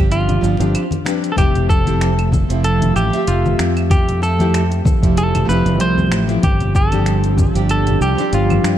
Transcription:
Already playing: G1 F3 G3 C4 D4 G4
0.00 G4
0.12 F4, closed hi-hat, shaker
0.28 closed hi-hat, high conga, low conga, shaker
0.41 G1 F3 G3 C4 D4 F4, shaker
0.58 G1 F3 G3 C4 D4 G4, closed hi-hat, high bongo, shaker
0.75 closed hi-hat, claves, shaker
0.91 closed hi-hat, high conga, shaker
1.05 F3 G3 C4 D4 B4, finger snap, high bongo, shaker
1.24 closed hi-hat, shaker
1.32 F3 A4
1.37 F1 F3 A3 C4 E4 G4 E5, kick, closed hi-hat, high conga, claves, shaker
1.55 closed hi-hat, low conga, shaker
1.69 A4, kick, high bongo, shaker
1.85 F3 A3 C4 E4 G4, closed hi-hat, high conga, shaker
2.01 finger snap, closed hi-hat, shaker
2.19 closed hi-hat, high bongo, claves, shaker
2.32 kick, high conga, low conga, shaker
2.48 F1 F3 A3 C4 E4 G4, closed hi-hat, shaker
2.64 A4, closed hi-hat, shaker
2.82 closed hi-hat, high conga, low conga, shaker
2.96 A1 G4, claves, shaker
3.10 F3 A3 C4 E5, closed hi-hat, shaker
3.16 G4
3.27 F1 F4, closed hi-hat, shaker
3.46 high conga, shaker
3.59 F2, finger snap, high bongo, shaker
3.77 closed hi-hat, claves, shaker
3.90 G4, kick, closed hi-hat, high conga, shaker
4.08 closed hi-hat, low conga, shaker
4.22 A4, high bongo, shaker
4.39 F3 A3 C4 E4 G4, closed hi-hat, high conga, shaker
4.54 finger snap, closed hi-hat, claves, shaker
4.71 closed hi-hat, high bongo, shaker
4.85 kick, high conga, low conga, shaker
5.02 F1 F3 A3 C4 E4 G4, kick, closed hi-hat, shaker
5.17 A4, closed hi-hat, shaker
5.35 closed hi-hat, high conga, low conga, claves, shaker
5.45 F1 F3 A3 C4 B4
5.50 E4 G4, shaker
5.66 F1, closed hi-hat, shaker
5.80 C2 C5, closed hi-hat, shaker
5.98 high conga, shaker
6.12 A1, finger snap, claves, shaker
6.28 F3 A3 C4 E4 G4, closed hi-hat, shaker
6.43 G1 G3 D4 G4, kick, closed hi-hat, high conga, shaker
6.60 closed hi-hat, low conga, shaker
6.75 A4, kick, high bongo, shaker
6.91 F3 G3 C4 D4 G4, closed hi-hat, high conga, claves, shaker
7.06 finger snap, closed hi-hat, shaker
7.24 closed hi-hat, high bongo, shaker
7.37 kick, high conga, low conga, shaker
7.54 G1 F3 G3 C4 D4 G4, closed hi-hat, shaker
7.69 A4, closed hi-hat, claves, shaker
7.87 closed hi-hat, high conga, low conga, shaker
8.01 C2 G4, shaker
8.15 F3 G3 C4, closed hi-hat, shaker
8.19 D4 G4
8.33 G1 F4, closed hi-hat, shaker
8.50 high conga, claves, shaker
8.64 G2, finger snap, high bongo, shaker

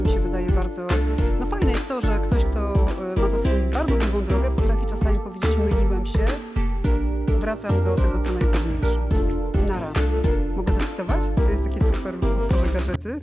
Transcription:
0.05 F1 D4 F4 A4, kick, closed hi-hat
0.48 F1 D4 F4 G4 A4, kick
0.62 closed hi-hat
0.90 C2 D4 F4 A4, snare, clap
1.05 A4
1.18 F1 D4 F4 A4 A#4, kick, closed hi-hat
1.61 F1 D4 F4 A4, kick, cross-stick
1.75 snare, clap, closed hi-hat
2.03 G1 D4 F4 A4
2.31 C2 C4 E4 G4 A#4, kick, closed hi-hat
2.75 C2 C4 E4 G4 A4, kick
2.88 snare, closed hi-hat
3.16 G1 C4 E4 G4 A#4
3.32 A#4
3.45 C2 C4 E4 G4 C5, closed hi-hat
3.73 snare
3.88 A#1 C4 E4 G4 A#4, cross-stick
4.01 snare, clap, closed hi-hat
4.30 C2 C4 E4 G4 A#4
4.58 G1 A#3 G4 A4, kick, closed hi-hat
5.01 G1 A#3 G4 A4, kick
5.15 closed hi-hat
5.43 D2 A#3 G4 A4, snare, clap
5.58 A4
5.71 G1 A#3 G4 A4 A#4, kick, closed hi-hat
6.14 G1 A#3 G4 A4, kick, cross-stick
6.28 snare, clap, closed hi-hat
6.56 F1 A#3 G4 A4
6.84 A#1 D4 G4 A#4, kick, closed hi-hat
7.27 A#1 D4 G4 A4 A#4, kick
7.41 closed hi-hat
7.69 F2 D4 G4 A#4
7.84 A#4
7.97 A#1 D4 G4 A#4 C5, kick, closed hi-hat
8.26 snare
8.41 A1 D4 G4 A#4, kick, cross-stick
8.54 snare, clap, closed hi-hat
8.82 A#1 D4 G4 A#4
9.11 F1 D4 F4 A4, kick, closed hi-hat
9.54 F1 D4 F4 G4 A4, kick
9.68 closed hi-hat
9.96 C2 D4 F4 A4, snare, clap
10.11 A4
10.24 F1 D4 F4 A4 A#4, kick, closed hi-hat
10.67 F1 D4 F4 A4, kick, cross-stick
10.81 snare, clap, closed hi-hat
11.09 G1 D4 F4 A4
11.37 C2 C4 E4 G4 A#4, kick, closed hi-hat
11.80 C2 C4 E4 G4 A4, kick
11.94 snare, closed hi-hat
12.22 G1 C4 E4 G4 A#4
12.37 A#4
12.50 C2 C4 E4 G4 C5, kick, snare, closed hi-hat
12.66 snare
12.79 snare

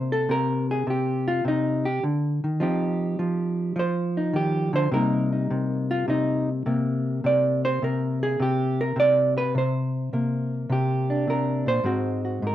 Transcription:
Already playing: C3 A#3 D4 C5
0.12 A4
0.29 C3 A#4
0.71 G#4
0.87 C3 G4
1.28 F4
1.45 C3 D#4
1.85 G4
2.04 D3
2.44 D#3
2.60 F3 C4 D#4 G4
3.19 F3
3.76 F3 C5
4.17 D#4
4.33 D#3 G4
4.73 D3 C5
4.92 C3 G3 A#3 D#4 A#4
5.33 D#4
5.51 C3
5.91 F4
6.08 C3 D#4
6.66 C3 A#3
7.24 C3 D5
7.65 C5
7.82 C3 A#4
8.23 G#4
8.40 C3 G4
8.81 A#4
8.96 C3 D5
9.38 B4
9.55 C3 C5
10.13 C3 A#3
10.70 C3 G4
11.10 D4
11.27 C3 A#4
11.66 A#2 C5
11.84 G#2 G#3 C4 F#4
12.25 F#4
12.42 G#2
12.47 A#4

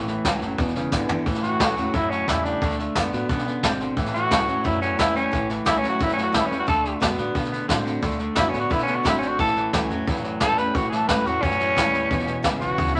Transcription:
Already playing: A1 A2
0.08 A2 E3, snare
0.25 C#2 A2 E3 F#3 A3 C#4 E4, kick, snare, hi-hat pedal
0.41 F#1 A2 F#3 C#4 E4, snare
0.58 E1 E2 B2, kick, snare
0.67 snare
0.75 E2 C#3, snare
0.92 G#1 E2 D3 E3 G#3 B3 E4, kick, snare, hi-hat pedal
1.09 E2 D3 B3 E4, floor tom
1.26 A1 A2 E3, kick, snare
1.34 snare
1.43 A2 E3 F#4, snare
1.60 C#2 A2 E3 F#3 A3 C#4 E4, kick, snare, hi-hat pedal
1.77 E2 A2 F#3 C#4 E4, snare
1.93 F#2 A2 B2 F#3 E4, kick, snare
2.10 A2 F#3 C#4, snare
2.28 E2 A2 C#3 G3 E4, kick, snare, hi-hat pedal
2.44 A2 G3 D4, snare
2.62 D2 D3 A3, kick, snare
2.70 snare
2.79 D3 A3, snare
2.95 F#2 D3 A3 B3 D4 F#4, kick, snare, hi-hat pedal
3.12 A2 D3 B3 D4 F#4, snare
3.29 B2 C#3 D3 B3, kick, snare
3.38 snare
3.46 D3 B3, snare
3.63 G#1 B2 D3 C4, kick, snare, hi-hat pedal
3.80 D3 C4, snare
3.97 A1 A2 E3, kick, snare
4.06 snare
4.14 A2 E3 F#4, snare
4.31 C#2 A2 E3 F#3 A3 C#4 E4, kick, snare, hi-hat pedal
4.48 E2 A2 F#3 C#4 E4, snare
4.64 E2 F#2 A2 F#3 E4, kick, snare
4.81 A2 F#3 C#4, snare
4.98 E2 A2 E3 G3 A3 C#4 E4, kick, snare, hi-hat pedal
5.15 A2 G3 C#4 E4, snare
5.31 A1 A2 E3, kick, snare
5.49 A2 E3, snare
5.65 C#2 A2 E3 F#3 A3 C#4 E4, kick, snare, hi-hat pedal
5.78 C#4
5.83 A2 F#3 C#4 E4, snare
5.89 F#4
5.99 E2 F#2 A2 F#3 E4, kick, snare
6.08 snare
6.13 C#4
6.17 A2 F#3, snare
6.23 F#4
6.32 E2 A2 E3 G3 A3 C#4 E4, kick, snare, hi-hat pedal
6.46 C#4
6.51 A2 G3 C#4 E4, snare
6.59 F#4
6.67 D2 D3 A3 A4, kick, snare
6.84 D3 A3, snare
7.00 F#2 D3 A3 B3 D4 F#4, kick, snare, hi-hat pedal
7.17 A2 D3 B3 D4 F#4, snare
7.35 A2 B2 D3 B3, kick, snare
7.44 snare
7.52 D3 B3, snare
7.68 A2 D3 A3 C4 D4 F#4, kick, snare, hi-hat pedal
7.85 D3 C4, snare
8.02 D2 D3 A3, kick, snare
8.11 snare
8.19 D3 A3, snare
8.35 F#2 D3 A3 B3 D4 E4 F#4, kick, snare, hi-hat pedal
8.49 C#4
8.53 A2 D3 B3 D4 F#4, snare
8.60 F#4
8.70 A2 B2 D3 B3 E4, kick, snare
8.79 snare
8.83 C#4, snare
8.88 D3 B3
8.95 F#4
9.03 G#1 D3 A3 C4 D4 F#4, kick, snare, hi-hat pedal
9.08 E4
9.19 D3 C4 C#4 F#4, snare
9.23 D4
9.28 F#4
9.39 A1 A2 E3 A4, kick, snare
9.47 snare
9.56 A2 E3, snare
9.73 C#2 A2 E3 F#3 A3 C#4 E4, kick, snare, hi-hat pedal
9.90 E2 A2 F#3 C#4 E4, snare
10.07 E2 F#2 A2 F#3, kick, snare
10.16 snare
10.24 A2 F#3, snare
10.40 E2 A2 E3 G3 A3 C#4 E4 A4, kick, snare, hi-hat pedal
10.57 A2 G3 C#4 E4 B4, snare
10.75 A1 A2 E3 F#4, kick, snare
10.90 A2 E3 A4, snare
11.08 C#2 A2 E3 F#3 A3 C#4 E4 B4, kick, snare, hi-hat pedal
11.26 E2 A2 F#3 C#4 E4 F#4, snare
11.42 E2 F#2 A2 F#3 C#4, kick, snare
11.51 snare
11.60 A2 F#3, snare
11.75 D#2 A2 E3 G3 A3 C#4 E4, kick, snare, hi-hat pedal
11.93 A2 G3 C#4 E4, snare
12.11 E1 E2 B2, kick, snare
12.20 snare
12.27 E2 B2, snare
12.43 G#1 E2 C#3 E3 G#3 B3 E4, kick, snare, hi-hat pedal
12.60 B1 E2 C#3 B3 E4 F#4, snare
12.78 D2 E2 B2 C#3, kick, snare
12.87 snare
12.95 E2 C#3 E4, snare

